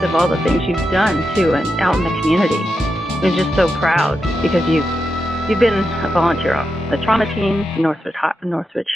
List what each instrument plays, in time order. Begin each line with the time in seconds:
Already playing: harmonium E3 G3 B3 E4 G4, lead electric guitar D5
0.05 distorted electric guitar E2 B2 E3
0.19 fingered electric bass D2, muted distorted electric guitar stroke, closed hi-hat
0.34 distorted electric guitar E2 B2 E3
0.47 fingered electric bass B1, lead electric guitar E5, kick, closed hi-hat
0.74 fingered electric bass E1, lead electric guitar E5, muted distorted electric guitar stroke, kick, closed hi-hat
0.92 distorted electric guitar E2 B2 E3
1.05 fingered electric bass E1, closed hi-hat
1.21 distorted electric guitar E2 B2 E3
1.34 fingered electric bass E1, closed hi-hat
1.50 muted distorted electric guitar stroke
1.62 fingered electric bass A1, harmonium A3 C#4 A4, closed hi-hat
1.92 fingered electric bass A1, lead electric guitar C#5, kick, closed hi-hat
2.08 muted distorted electric guitar stroke
2.22 closed hi-hat
2.37 distorted electric guitar A2 E3 A3
2.50 fingered electric bass A2, muted distorted electric guitar stroke, closed hi-hat
2.66 distorted electric guitar A2 E3 A3
2.78 fingered electric bass A1, lead electric guitar D5, kick, closed hi-hat
3.08 fingered electric bass D2, harmonium F#3 D4 F#4, muted distorted electric guitar stroke, closed hi-hat
3.23 distorted electric guitar D3 A3 D4
3.38 fingered electric bass D2, closed hi-hat
3.52 distorted electric guitar D3 A3 D4, kick
3.66 fingered electric bass D2, closed hi-hat
3.81 muted distorted electric guitar stroke
3.96 fingered electric bass D3, snare
4.11 floor tom
4.23 fingered electric bass E1, distorted electric guitar E2 B2, harmonium G3 B3 E4 G4 B4, lead electric guitar E5, kick, crash
4.28 distorted electric guitar E3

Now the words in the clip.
of all the things you've done too, and out in the community. I'm just so proud because you've you've been a volunteer on the trauma team, Northridge, Northridge